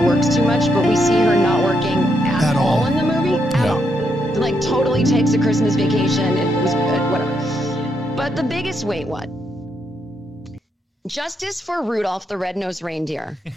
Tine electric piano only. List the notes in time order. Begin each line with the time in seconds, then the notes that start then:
0.01 A#2 F3
0.05 C4 D4
1.94 F3 G3 A#3 C4
3.03 D5
3.33 C5
3.64 A#4
4.00 A4
4.36 G4
4.68 F4
4.94 A#2 F3
5.00 A3 C4
5.06 D4
6.41 F4
6.49 A4
6.56 C5
6.65 F5
6.75 A5
6.86 C6
6.97 F6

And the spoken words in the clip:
works too much, but we see her not working at, At all. all in the movie at Yeah. all. Like totally takes a Christmas vacation. It was uh, whatever. But the biggest wait what Justice for Rudolph the Red-Nosed Reindeer.